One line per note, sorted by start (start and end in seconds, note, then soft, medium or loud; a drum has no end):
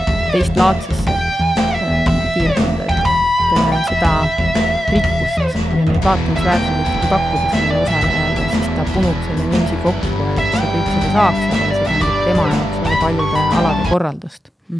0.00 0.40 E5 loud
0.07 0.28 E1 loud
0.07 kick loud
0.07 open hi-hat medium
0.41 0.51 E1 medium
0.41 kick medium
0.56 0.77 E1 medium
0.56 snare loud
0.56 open hi-hat medium
0.91 1.01 E1 medium
0.91 kick medium
0.99 kick medium
1.06 1.27 E1 medium
1.06 1.56 G5 loud
1.06 kick loud
1.06 open hi-hat medium
1.39 1.50 E2 medium
1.55 1.76 E1 loud
1.55 1.74 G5 loud
1.55 snare loud
1.55 open hi-hat medium
1.74 2.06 E5 loud
1.89 1.99 E1 loud
2.06 2.27 E1 loud
2.06 2.55 E5 loud
2.06 kick loud
2.06 open hi-hat medium
2.40 2.50 E1 medium
2.40 kick medium
2.56 2.77 E1 medium
2.56 snare loud
2.56 open hi-hat medium
2.89 2.99 E1 medium
2.89 3.05 G5 loud
2.89 kick medium
2.97 kick medium
3.05 3.26 E1 medium
3.05 3.69 B5 loud
3.05 kick loud
3.05 open hi-hat medium
3.39 3.49 E1 medium
3.55 3.75 B1 loud
3.55 snare loud
3.55 open hi-hat medium
3.72 3.87 G5 medium
3.88 3.99 E1 loud
3.88 4.04 E5 loud
4.05 4.25 E1 loud
4.05 5.50 E5 loud
4.05 kick loud
4.05 open hi-hat medium
4.38 4.48 E1 medium
4.38 kick medium
4.54 4.74 E1 medium
4.54 snare loud
4.54 open hi-hat medium
4.88 4.98 E1 medium
4.88 kick medium
4.96 kick medium
5.04 5.24 E1 medium
5.04 kick loud
5.04 open hi-hat medium
5.37 5.47 E2 medium
5.53 5.74 E1 loud
5.53 snare medium
5.71 high tom medium
5.87 5.97 E1 medium
5.87 mid tom medium
5.95 floor tom medium
6.02 6.50 E1 medium
6.02 6.51 E2 medium
6.02 6.51 B2 medium
6.02 6.52 E3 medium
6.02 kick loud
6.02 crash medium
6.36 6.53 E5 medium
6.36 kick medium
6.36 closed hi-hat medium
6.51 6.85 E1 medium
6.51 6.84 E2 medium
6.51 6.83 B2 medium
6.51 6.85 E3 medium
6.51 7.50 G5 loud
6.51 snare loud
6.51 closed hi-hat medium
6.84 7.02 E1 medium
6.84 7.00 E2 medium
6.84 7.01 B2 medium
6.84 7.02 E3 medium
6.84 kick medium
6.84 closed hi-hat medium
6.94 kick medium
7.01 7.35 E1 medium
7.01 7.50 E2 medium
7.01 7.51 B2 medium
7.01 7.52 E3 medium
7.01 kick medium
7.01 closed hi-hat medium
7.36 7.51 E1 medium
7.36 closed hi-hat medium
7.51 7.84 E1 medium
7.51 7.84 E2 medium
7.51 7.85 B2 medium
7.51 7.86 E3 medium
7.51 7.70 E5 medium
7.51 snare loud
7.51 closed hi-hat medium
7.70 7.86 D5 medium
7.85 8.01 A1 medium
7.85 8.02 E2 medium
7.85 8.03 B2 medium
7.85 8.03 E3 medium
7.85 8.03 E5 medium
7.85 closed hi-hat medium
8.01 8.50 E1 medium
8.01 8.49 E2 medium
8.01 8.50 B2 medium
8.01 8.51 E3 medium
8.01 8.52 E5 medium
8.01 kick medium
8.01 closed hi-hat medium
8.36 kick medium
8.36 closed hi-hat medium
8.50 8.84 E1 medium
8.50 8.84 E2 medium
8.50 8.85 B2 medium
8.50 8.86 E3 medium
8.50 snare loud
8.50 closed hi-hat medium
8.86 9.02 E1 medium
8.86 9.00 E2 medium
8.86 9.01 B2 medium
8.86 9.02 E3 medium
8.86 kick medium
8.86 closed hi-hat medium
8.95 kick medium
9.01 9.34 E1 medium
9.01 9.51 E2 medium
9.01 9.50 B2 medium
9.01 9.51 E3 medium
9.01 kick medium
9.01 closed hi-hat medium
9.36 9.51 E1 medium
9.36 closed hi-hat medium
9.51 9.84 E1 medium
9.51 9.84 E2 medium
9.51 9.85 B2 medium
9.51 9.86 E3 medium
9.51 snare loud
9.51 closed hi-hat medium
9.85 10.01 F#1 medium
9.85 10.00 E2 medium
9.85 10.01 B2 medium
9.85 10.02 E3 medium
9.85 closed hi-hat medium
10.00 10.50 G1 medium
10.00 10.53 G2 medium
10.00 10.52 D3 medium
10.00 10.54 G3 loud
10.00 kick loud
10.00 closed hi-hat medium
10.36 10.53 E5 medium
10.36 kick medium
10.36 closed hi-hat soft
10.52 10.84 G1 medium
10.52 10.84 G2 medium
10.52 10.84 D3 medium
10.52 10.86 G3 medium
10.52 11.21 G5 loud
10.52 snare loud
10.52 closed hi-hat medium
10.85 11.01 G1 medium
10.85 11.00 G2 medium
10.85 10.99 D3 medium
10.85 11.00 G3 medium
10.85 kick medium
10.85 closed hi-hat medium
10.94 kick medium
11.00 11.34 G1 medium
11.00 11.48 G2 medium
11.00 11.49 D3 medium
11.00 11.49 G3 loud
11.00 kick medium
11.00 closed hi-hat medium
11.21 11.50 E5 loud
11.35 11.51 G1 medium
11.35 closed hi-hat medium
11.49 11.83 G1 medium
11.49 11.82 G2 medium
11.49 11.83 D3 medium
11.49 11.84 G3 medium
11.49 11.70 E5 medium
11.49 snare loud
11.49 closed hi-hat medium
11.70 11.86 D5 medium
11.84 12.01 B1 medium
11.84 11.98 G2 medium
11.84 11.99 D3 medium
11.84 12.00 G3 medium
11.84 12.02 E5 medium
11.84 closed hi-hat medium
11.99 12.48 G1 medium
11.99 12.48 G2 medium
11.99 12.49 D3 loud
11.99 12.49 G3 loud
11.99 12.50 D5 medium
11.99 kick medium
11.99 closed hi-hat medium
12.35 kick medium
12.35 closed hi-hat medium
12.49 12.83 G1 medium
12.49 12.82 G2 medium
12.49 12.83 D3 medium
12.49 12.83 G3 medium
12.49 snare loud
12.49 closed hi-hat medium
12.83 13.00 G1 medium
12.83 12.97 G2 medium
12.83 12.98 D3 medium
12.83 12.98 G3 medium
12.83 13.02 B5 loud
12.83 kick medium
12.83 closed hi-hat medium
12.93 kick medium
12.98 13.33 G1 medium
12.98 13.48 G2 medium
12.98 13.49 D3 medium
12.98 13.49 G3 medium
12.98 kick medium
12.98 closed hi-hat medium
13.19 13.35 C#6 medium
13.35 13.50 G1 medium
13.35 13.51 B5 medium
13.35 closed hi-hat medium
13.49 13.83 B1 medium
13.49 13.82 G2 medium
13.49 13.82 D3 medium
13.49 13.82 G3 medium
13.49 13.68 G5 medium
13.49 snare loud
13.49 closed hi-hat medium
13.69 13.85 A5 medium
13.84 13.94 A1 medium
13.84 13.94 A2 medium
13.84 13.94 E3 medium
13.84 13.94 A3 loud
13.84 13.94 G#5 medium
13.84 kick medium
13.84 closed hi-hat medium